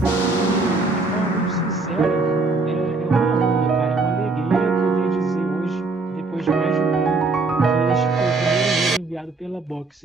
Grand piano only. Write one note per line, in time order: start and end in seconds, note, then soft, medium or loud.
0.02 1.96 F#3 medium
0.02 1.96 C#4 medium
0.02 1.97 F4 medium
0.07 1.98 A#4 medium
1.98 3.09 D#3 medium
1.98 3.10 A#3 medium
1.98 3.11 F#4 medium
2.03 3.12 C#5 medium
3.10 4.49 B2 medium
3.10 4.50 B3 medium
3.10 3.21 C#4 medium
3.10 3.39 G#5 medium
3.15 4.52 A#4 medium
3.20 4.54 D#4 medium
3.41 3.67 F#5 medium
3.69 3.95 D#5 medium
3.97 4.49 F#5 medium
4.51 6.44 F#3 medium
4.51 6.45 C#4 medium
4.51 6.46 F4 medium
4.56 6.47 A#4 medium
6.47 7.58 D#3 medium
6.47 7.59 C#4 medium
6.47 7.60 F#4 medium
6.52 7.61 D#5 medium
6.93 7.05 F#5 medium
7.06 7.20 G#5 medium
7.21 7.33 A#5 medium
7.34 7.48 C#6 medium
7.49 7.76 D#6 medium
7.59 8.97 B2 medium
7.59 8.97 B3 medium
7.59 8.97 A#4 medium
7.59 7.88 G#5 medium
7.64 8.16 D#5 medium
7.90 8.16 F#5 medium
8.18 8.44 D#5 medium
8.46 8.97 D#5 medium